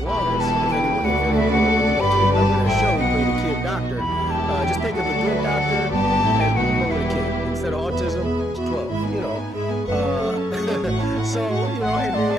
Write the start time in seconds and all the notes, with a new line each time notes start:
0.06 E1 E2 E3 E4 G4 B4 B5
0.39 A4 A5
0.72 B4 G5
1.04 D2 A3 F#4 A4 D5 F#5
1.35 B4 E5
1.51 F#5
1.69 A4
2.00 G1 G2 G3 G4 B4 B5
2.33 B4 A5
2.66 A1 A2 E4 A4 C5 E5 G5
2.98 B1 B2 B3 D#4 F#4 B4 D#5 F#5
3.31 B4
3.49 A4
3.65 G4
3.82 F#4
3.98 E1 E2 G3 E4 G4 B5
4.30 G4 A5
4.63 G5
4.79 E5
4.95 D2 F#3 F#4 A4 D5 F#5
5.27 B4 E5
5.43 F#5
5.60 A4
5.91 G1 G2 B3 G4 B4 A5
6.24 A1 A2 C4 E4 A4 E5
6.40 G5
6.56 B1 B2 A3 D#4 F#4 B4 F#5
6.90 E1 E2 G3 E4 G4 E5
7.57 G4
7.90 E1 E2 B3 B4 E5 B5
8.06 G#3 B4 G#5
8.23 E2 B3 G#4 E5 B5
8.40 G#3 B4 G#5
8.56 E2 B3 F#4 E5 B5
8.72 G#3 B4 G#5
8.88 G#1 G#2 G#3 E4 E5 B5
9.05 B3 D#4 B4 G#5
9.21 G#2 G#3 E5 B5
9.37 B3 B4 G#5
9.54 G#2 G#3 G#4 E5 B5
9.70 B3 B4 G#5
9.86 F#1 F#2 A3 B4 F#5 C#6
10.02 C#4 C#5 A5
10.19 F#2 A3 A4 F#5 C#6
10.35 C#4 C#5 A5
10.52 F#2 A3 G#4 F#5 C#6
10.68 C#4 C#5 A5
10.84 A1 A2 A3 F#4 F#5 C#6
11.00 C#4 E4 C#5 A5
11.16 A2 A3 F#5 C#6
11.33 C#4 C#5 A5
11.49 A2 A3 F#4 F#5 C#6
11.66 C#4 C#5 A5
11.81 A1 A2 A3 F#5 C6
11.98 C4 A5
12.14 A2 A3 D5 F#5 C6
12.30 C4 A5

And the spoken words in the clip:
longest. If any, if any of you are old enough to remember that show, he played a kid doctor. Uh, just think of the good doctor, as but with a kid. Instead of autism, he's 12. You know. Uh, so you know, and they